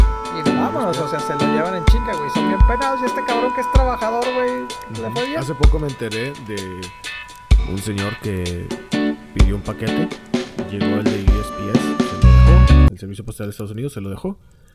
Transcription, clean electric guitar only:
0.47 B3 D4 F#4
1.41 A3 D4 F#4
2.35 A3 D4 F#4
3.30 A3 D4 F#4
4.24 A3 D4 F#4
5.18 B3 D4 F#4
6.12 B3 D4 F#4
6.36 muted clean electric guitar stroke
7.06 B3 D4 F#4
7.99 B3 D4 F#4
8.93 A3 D4 F#4
9.88 A3 D4 F#4
10.81 A3 D4 F#4
11.75 A3 D4 F#4
12.69 B3 D4 F#4

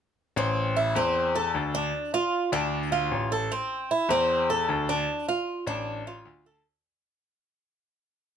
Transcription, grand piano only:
0.36 A1
0.95 E2
1.55 D2
2.52 D2
3.11 A1
4.09 E2
4.69 D2
5.67 A1
6.25 D2

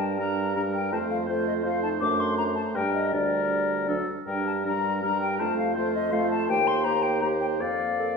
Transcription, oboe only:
Already playing: A#4
0.19 A#4
0.56 A#4
0.93 C5
1.29 C5
1.65 C5
2.01 C5
2.76 A#4
3.13 A#4
3.88 A4
4.27 A#4
4.65 A#4
5.03 A#4
5.40 C5
5.76 C5
6.13 C5
6.50 C5
6.85 C5
7.22 C5
7.61 D5

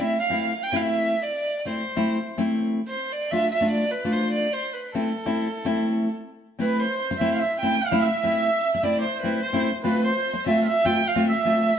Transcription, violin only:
0.00 E5
0.20 F5
0.63 G5
0.76 F5
0.81 E5
1.23 D5
1.59 D5
1.67 C5
2.88 C5
3.12 D5
3.31 E5
3.52 E5
3.71 D5
3.91 B4
4.12 C5
4.33 D5
4.53 C5
4.73 B4
4.96 A4
6.60 B4
6.79 C5
7.19 E5
7.34 F5
7.39 E5
7.60 G5
7.81 F5
8.00 E5
8.83 D5
9.01 C5
9.22 B4
9.43 C5
9.85 B4
10.05 C5
10.47 E5
10.66 E5
10.85 G5
11.07 F5
11.28 E5

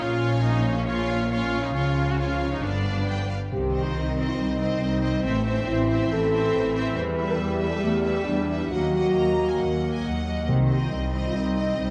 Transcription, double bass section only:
0.00 A#1
1.75 C#2
2.64 G1
3.51 C2
3.96 C2
4.39 C2
4.81 C2
5.24 A1
5.68 A1
6.11 A1
6.55 A1
6.97 E2
7.40 E2
7.84 E2
8.28 E2
8.72 D#2
9.15 D#2
9.61 D#2
10.05 D#2
10.50 C2
10.93 C2
11.37 C2
11.79 C2

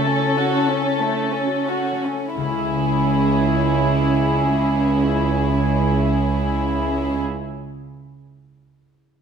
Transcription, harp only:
Already playing: C#3 A3 F#4
0.18 E4
0.58 F#4
1.01 A4
1.46 F#4
1.92 A3
2.37 C#3
2.44 C#4
2.51 E4
2.58 G#4
2.65 E5

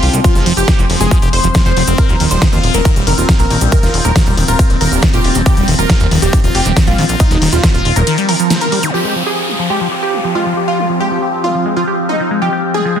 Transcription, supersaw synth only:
Already playing: F4
0.24 F4
0.57 G4
1.00 G#4
1.33 C5
1.66 C5
1.98 A#4
2.31 C5
2.74 A#4
3.07 A#4
3.40 A#4
3.72 A#4
4.05 A#4
4.48 A#4
4.81 A#4
5.14 G4
5.46 G4
5.79 A#4
6.22 G4
6.55 G4
6.87 F4
7.20 D#4
7.53 F4
7.96 A#4
8.29 A#4
8.61 A#4
8.94 G4
9.27 G#4
9.70 G4
10.03 G4
10.35 F4
10.68 F4
11.00 G4
11.44 F4
11.77 F4
12.09 D#4
12.42 G4
12.74 G#4

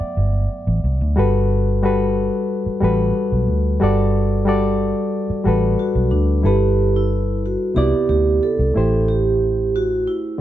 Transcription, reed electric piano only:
Already playing: F#3 A3 B3 D5 E5 F#5 G5
1.16 G3 F#4 A4 B4
1.82 G3 F#4 A4 B4
2.80 G3 F#4 A4 B4
3.80 G3 F#4 A4 D5
4.45 G3 F#4 A4 D5
5.44 G3 F#4 A4 B4
6.43 G3 E4 A4 B4
7.75 C3 B3 E4 D5
8.74 A3 E4 G4 C5

